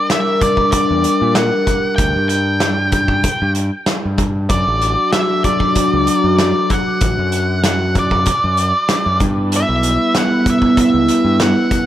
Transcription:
Already playing: G3 D4 G4 A#4
0.10 E5, snare, closed hi-hat
0.41 D5, kick, closed hi-hat
0.57 kick
0.72 D5, kick, closed hi-hat
0.91 E2
1.04 closed hi-hat
1.21 A#2
1.35 F#5, snare, closed hi-hat
1.67 kick, closed hi-hat
1.96 D2 G5, kick, closed hi-hat
2.16 G2
2.29 G5, closed hi-hat
2.60 snare, closed hi-hat
2.92 kick, closed hi-hat
3.08 kick
3.24 kick, closed hi-hat
3.42 G2
3.55 closed hi-hat
3.86 snare, closed hi-hat
4.05 G2
4.18 kick, closed hi-hat
4.50 F#2 F#3 D4 F#4 D5, kick, closed hi-hat
4.54 A4
4.67 A1
4.82 closed hi-hat
5.13 E5, snare, closed hi-hat
5.44 D5, kick, closed hi-hat
5.60 kick
5.76 kick, closed hi-hat
5.93 C#2
6.07 closed hi-hat
6.24 F#2
6.39 D5, snare, closed hi-hat
6.70 F#5, kick, closed hi-hat
7.01 A1, kick, closed hi-hat
7.18 F#2
7.32 closed hi-hat
7.64 F#5, snare, closed hi-hat
7.95 D5, kick, closed hi-hat
8.11 kick
8.26 kick, closed hi-hat
8.44 F#2
8.57 closed hi-hat
8.89 snare, closed hi-hat
9.06 F#2
9.20 G2 G3 B3 E4 B4, kick, closed hi-hat
9.52 closed hi-hat
9.56 E5
9.69 B1
9.83 closed hi-hat
10.15 F#5, snare, closed hi-hat
10.46 kick, closed hi-hat
10.50 E5
10.62 kick
10.77 E5, kick, closed hi-hat
10.94 C#2
11.08 closed hi-hat
11.25 G2
11.40 F#5, snare, closed hi-hat
11.71 kick, closed hi-hat

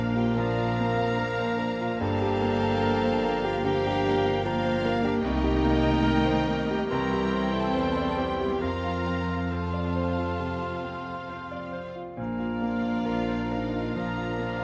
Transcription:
Already playing: A#1 A#2 F3 A#3 D4 F4 A#4 C5 D5 F5 A#5
0.15 F4 G4 G5
0.35 F3 A#3 D4 A#4 F5 A#5
0.58 F4
0.78 A#3 C4
0.98 F5
1.19 A#3 A#4
1.39 C5
1.59 A#4
1.81 F4
2.00 G1 G2 F3 A#3 D4 A4 F5 G5 A5 A#5
2.22 G4
2.42 A#3
2.61 F5
2.83 A#4
3.03 C5
3.24 A#4
3.44 F4 G4 F5
3.64 D3 F3 A#3 D4 G4 F5 G5 A#5
3.87 G4
4.08 A#3
4.26 F5
4.44 F3 A#3 D4 F4 A#4 F5 G5 A#5
4.65 C5
4.85 A#4
5.03 D4 G4 D5
5.21 C2 D#3 A3 A#3 D#4 D#5 G5 A#5
5.44 G4
5.64 A#3
5.83 D#5
6.04 A#4
6.25 C5
6.47 A#4
6.71 G4
6.90 C2 E3 G3 C4 E4 A#4 G5 A#5 C6
7.13 G4
7.33 C4
7.53 A4 E5 A5
7.74 E2 C5
7.97 D5
8.18 G4 C5 G5
8.41 G4
8.61 F2 F3 C4 F4 A#4 F5 A#5 C6
8.84 F4
9.07 C4
9.29 F5
9.51 F3 C4 F4 A4 C5 F5 A5 C6
9.74 D5
9.96 C5
10.18 F4
10.39 C3
10.62 F4
10.84 C4
11.07 F5
11.29 C5
11.51 D5
11.73 C5
11.96 F4
12.17 A#1 A#2 F3 A#3 D4 D5 F5 A#5
12.39 F4
12.62 A#3 F4 F5
12.83 F5
13.05 A#1 F4 A#4
13.28 C5
13.51 A#3 D#4 F4 A#4 F5
13.74 F4
13.95 A#1 F3 D4 A#4 F5 A#5
14.18 F4
14.38 A#3 F4 F5
14.58 F5

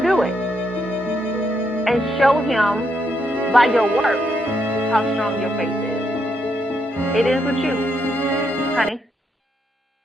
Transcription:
Already playing: B1 B3 D#4 A4 B4 D#5
0.20 F#3 B4
0.48 D#4
0.76 E4
1.04 A3 D#4
1.33 B4
1.62 D#4
1.90 E2 C#4 E5
2.19 B4
2.34 B3
2.48 E4
2.75 G#4 B4
3.07 E4
3.19 C#4
3.35 F#4
3.62 D#4 E4
3.91 B4
4.20 E4
4.46 A2 C#4 A4
4.75 A4
5.04 C#4
5.31 G#3 A4
5.61 C#4
5.88 D#4
6.15 C#4
6.43 A4
6.70 C#4
6.96 F2 C#4 G#4 F5
7.24 G#4
7.36 C4
7.50 C#4
7.77 G#4
8.04 C#4
8.18 C#4
8.31 D#4
8.58 C#4 D#4
8.85 G#4

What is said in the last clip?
do it. And show him by your works how strong your faith is. It ends with you, honey.